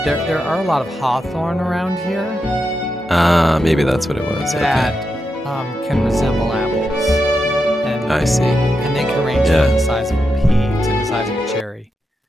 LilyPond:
<<
  \new Staff \with { instrumentName = "Violin section" } { \time 3/4 \key a \major \tempo 4 = 155 e''8 d''4 cis''8 b'8. r16 | r4. a'8 b'8 cis''8 | fis''4 r2 | r4. d''8 fis''8 fis''8 |
e''8 cis''4 b'8 a'8. r16 | \key fis \minor r8 a'16 b'8. a'8 cis''16 cis''16 d''8~ | d''2~ d''8 r8 | r8 a'16 b'8. a'8 e''16 d''16 cis''8~ |
cis''2~ cis''8 r8 | r8 gis'16 a'8. gis'8 b'16 b'16 cis''8 | }
  \new Staff \with { instrumentName = "Tine electric piano" } { \time 3/4 \key a \major r2. | r2. | r2. | r2. |
r2. | \key fis \minor r8 fis'16 gis'8. fis'8 a'16 a'16 a'8~ | a'2~ a'8 r8 | r8 fis'16 gis'8. fis'8 b'16 b'16 a'8~ |
a'2~ a'8 r8 | r8 e'16 fis'8. e'8 gis'16 gis'16 a'8 | }
  \new Staff \with { instrumentName = "Nylon-string guitar" } { \time 3/4 \key a \major <e, b, e gis b gis'>4 <e gis b gis'>8 <e gis b gis'>8 <e gis b gis'>8 <e gis b gis'>8 | <fis, cis fis a cis' fis'>4 <fis a cis' fis'>4 <fis a cis' fis'>8 <fis a cis' fis'>8 | <b, fis a d' fis'>4 <fis a d' fis'>8 <a d' fis'>8 <fis a d' fis'>8 <a d' fis'>8 | <e, b, e gis d' e'>4 <e gis d' e'>4 <e gis d' e'>4 |
<a, e b cis' e'>4 <e b cis' e'>8 <b cis' e'>8 <e b cis' e'>8 <b cis' e'>8 | \key fis \minor <fis, cis e a cis' fis'>4 <e a cis' fis'>8 <e a cis' fis'>8 <e a cis' fis'>8 <e a cis' fis'>8 | <d a d' fis'>4 <d a d' fis'>8 <a d' fis'>8 <d a d' fis'>8 <a d' fis'>8 | <b, fis a d' fis'>4 <fis a d' fis'>8 <a d' fis'>8 <fis a d' fis'>8 <a d' fis'>8 |
<cis fis a cis' fis'>4 <fis a cis' fis'>4 <eis gis cis' eis'>8 <gis cis' eis'>8 | <gis b d' gis'>4 <gis b d' gis'>8 <b d' gis'>8 <gis b d' gis'>4 | }
  \new Staff \with { instrumentName = "Upright bass" } { \clef bass \time 3/4 \key a \major e,8 r2 r8 | fis,2 r4 | b,,8 r2 r8 | e,2 r4 |
a,,8 r2 r8 | \key fis \minor fis,,2 r4 | d,2 r4 | b,,2 r4 |
cis,2 cis,4 | gis,,2 r4 | }
>>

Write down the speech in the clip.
There there are a lot of hawthorn around here. Uh maybe that's what it was. That okay. Um can resemble apples and i see and they can range yeah. from the size of a pea to the size of a cherry